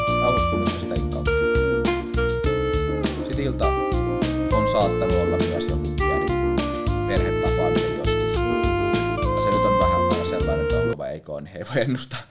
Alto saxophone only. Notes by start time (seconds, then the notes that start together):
Already playing: D5
1.27 A#4
1.87 F4
2.17 A#4
2.46 A4
3.63 G4
3.93 F4
4.23 D#4
4.52 C5
4.82 A4
6.00 G4
6.29 F4
6.58 D4
6.88 F4
7.18 A4
8.07 A4
8.36 F4
9.17 D5
9.25 C5
10.13 A4
10.43 A#4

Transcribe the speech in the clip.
rauhoittumista sitä kautta. Mm. Sitten ilta on saattanut olla myös joku pieni perhetapaaminen joskus. Mm. Mutta se nyt on vähän aina sellainen, että onko vai eikö, niin ei voi ennustaa.